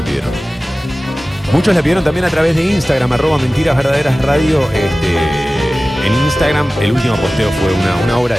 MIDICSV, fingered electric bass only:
0, 0, Header, 1, 2, 480
1, 0, Start_track
1, 0, Tempo, 406229
1, 982, Time_signature, 4, 2, 24, 8
1, 9654, End_track
2, 0, Start_track
2, 0, Title_t, "Fingered electric bass"
2, 0, Program_c, 0, 33
2, 21, Note_on_c, 0, 33, 83
2, 429, Note_off_c, 0, 33, 0
2, 494, Note_on_c, 0, 34, 70
2, 746, Note_off_c, 0, 34, 0
2, 796, Note_on_c, 0, 36, 74
2, 955, Note_off_c, 0, 36, 0
2, 988, Note_on_c, 0, 36, 92
2, 1396, Note_off_c, 0, 36, 0
2, 1470, Note_on_c, 0, 31, 80
2, 1879, Note_off_c, 0, 31, 0
2, 1946, Note_on_c, 0, 34, 82
2, 2357, Note_off_c, 0, 34, 0
2, 2431, Note_on_c, 0, 28, 79
2, 2841, Note_off_c, 0, 28, 0
2, 2909, Note_on_c, 0, 29, 80
2, 3321, Note_off_c, 0, 29, 0
2, 3394, Note_on_c, 0, 36, 75
2, 3805, Note_off_c, 0, 36, 0
2, 3878, Note_on_c, 0, 31, 78
2, 4287, Note_off_c, 0, 31, 0
2, 4354, Note_on_c, 0, 35, 62
2, 4765, Note_off_c, 0, 35, 0
2, 4831, Note_on_c, 0, 36, 110
2, 5312, Note_on_c, 0, 31, 85
2, 5330, Note_off_c, 0, 36, 0
2, 5722, Note_off_c, 0, 31, 0
2, 5793, Note_on_c, 0, 40, 96
2, 6202, Note_off_c, 0, 40, 0
2, 6263, Note_on_c, 0, 38, 92
2, 6516, Note_off_c, 0, 38, 0
2, 6554, Note_on_c, 0, 34, 87
2, 6739, Note_off_c, 0, 34, 0
2, 6739, Note_on_c, 0, 36, 101
2, 7151, Note_off_c, 0, 36, 0
2, 7225, Note_on_c, 0, 28, 89
2, 7633, Note_off_c, 0, 28, 0
2, 7706, Note_on_c, 0, 31, 102
2, 8113, Note_off_c, 0, 31, 0
2, 8177, Note_on_c, 0, 33, 96
2, 8586, Note_off_c, 0, 33, 0
2, 8659, Note_on_c, 0, 38, 113
2, 9066, Note_off_c, 0, 38, 0
2, 9137, Note_on_c, 0, 33, 102
2, 9543, Note_off_c, 0, 33, 0
2, 9617, Note_on_c, 0, 33, 103
2, 9654, Note_off_c, 0, 33, 0
2, 9654, End_track
0, 0, End_of_file